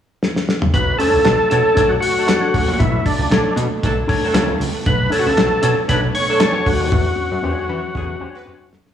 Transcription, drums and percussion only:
0.23 snare
0.36 snare
0.49 snare
0.62 mid tom
0.74 kick, closed hi-hat
1.00 open hi-hat
1.25 snare, clap, closed hi-hat
1.51 closed hi-hat
1.77 kick, closed hi-hat
2.02 open hi-hat
2.28 snare, clap, closed hi-hat
2.54 kick, open hi-hat
2.80 kick, closed hi-hat
3.06 kick, open hi-hat
3.32 snare, clap, closed hi-hat
3.57 closed hi-hat
3.83 kick, closed hi-hat
4.09 kick, open hi-hat
4.34 snare, clap, closed hi-hat
4.61 open hi-hat
4.86 kick, closed hi-hat
5.12 open hi-hat
5.38 snare, clap, closed hi-hat
5.63 closed hi-hat
5.89 kick, closed hi-hat
6.15 open hi-hat
6.40 snare, clap, closed hi-hat
6.66 kick, open hi-hat
6.92 kick
7.95 kick
8.73 snare
8.87 snare

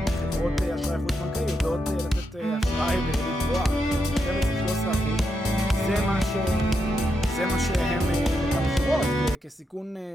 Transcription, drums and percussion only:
0.07 kick, snare, closed hi-hat
0.32 closed hi-hat
0.58 kick, closed hi-hat
0.84 closed hi-hat
1.09 kick, snare, closed hi-hat
1.35 closed hi-hat
1.47 snare, closed hi-hat
1.60 kick, closed hi-hat
1.86 closed hi-hat
1.99 closed hi-hat
2.11 kick, crash
2.63 kick, crash
2.88 closed hi-hat, floor tom
3.14 kick, snare, closed hi-hat
3.40 closed hi-hat
3.53 snare
3.66 kick, closed hi-hat
3.91 closed hi-hat, floor tom
4.05 closed hi-hat
4.16 kick, snare, closed hi-hat
4.42 kick, closed hi-hat, floor tom
4.68 closed hi-hat
4.93 closed hi-hat, floor tom
5.19 kick, snare, closed hi-hat
5.45 closed hi-hat
5.58 snare, closed hi-hat
5.70 kick, closed hi-hat
5.96 closed hi-hat, floor tom
6.21 kick, snare, closed hi-hat
6.47 closed hi-hat, floor tom
6.60 floor tom
6.72 kick, closed hi-hat
6.98 closed hi-hat, floor tom
7.23 kick, snare, closed hi-hat
7.50 closed hi-hat
7.62 snare
7.75 kick, closed hi-hat
8.00 closed hi-hat, floor tom
8.14 closed hi-hat
8.26 kick, snare, closed hi-hat
8.51 closed hi-hat, floor tom
8.65 floor tom
8.77 kick, closed hi-hat
9.03 closed hi-hat, floor tom
9.27 kick, snare, closed hi-hat

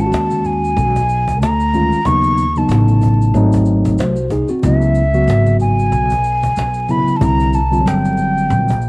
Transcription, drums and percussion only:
0.13 cajon slap, shaker
0.31 high conga, shaker
0.45 low conga, shaker
0.63 cajon slap, shaker
0.78 low conga, shaker
0.96 cajon bass, shaker
1.09 shaker
1.28 cajon bass, high conga, shaker
1.42 cajon slap, shaker
1.60 shaker
1.74 high conga, low conga, shaker
1.93 cajon slap, shaker
2.05 cajon bass, shaker
2.24 cajon slap, shaker
2.38 shaker
2.56 cajon slap, shaker
2.69 cajon slap, shaker
2.88 high conga, shaker
3.01 cajon bass, low conga, shaker
3.21 cajon slap, shaker
3.34 cajon slap, low conga, shaker
3.52 cajon bass, shaker
3.65 shaker
3.85 cajon bass, high conga, shaker
3.98 cajon slap, shaker
4.16 shaker
4.30 cajon bass, high conga, low conga, shaker
4.48 cajon slap, shaker
4.63 cajon bass, shaker
4.81 cajon slap, shaker
4.95 shaker
5.14 shaker
5.28 cajon slap, shaker
5.46 high conga, shaker
5.60 low conga, shaker
5.79 cajon slap, shaker
5.92 low conga, shaker
6.10 cajon bass, shaker
6.24 shaker
6.43 cajon bass, high conga, shaker
6.56 cajon slap, shaker
6.74 shaker
6.89 high conga, low conga, shaker
7.08 shaker
7.21 cajon bass, shaker
7.40 cajon slap, shaker
7.53 shaker
7.73 cajon slap, shaker
7.87 cajon slap, shaker
8.05 high conga, shaker
8.17 high conga, low conga, shaker
8.37 cajon slap, high conga, shaker
8.50 low conga, shaker
8.68 cajon bass, shaker
8.81 shaker

